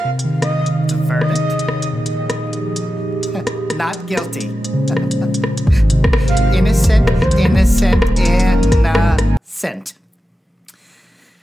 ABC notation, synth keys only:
X:1
M:4/4
L:1/16
Q:"Swing 16ths" 1/4=128
K:Ab
V:1 name="Synth keys" clef=bass
C, E,8 z6 z | B,,8 z8 | z8 D, F,6- F,- | F, z C,6 F,6 G, B,- |
B,3 z8 z G,2 B,2 |]